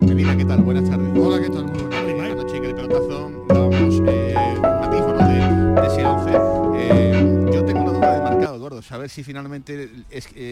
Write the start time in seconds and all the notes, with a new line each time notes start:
0.02 F#2 D4 F#4 B4
0.58 F#3
1.15 D4 F#4 B4
2.90 B4
3.50 F#2 E4 G#4 C#5
3.79 E4
4.07 C#5
4.36 G#5
4.64 E5
4.92 G#4
5.20 F#2 F#5
5.49 E4
5.77 C#5 E5
6.05 G#5
6.34 C#5 E5
6.63 G#4
6.90 F#2 D4 F#4 B4 D5
7.20 D4
7.47 B4
7.75 F#5
8.02 D5 F#5
8.32 F#4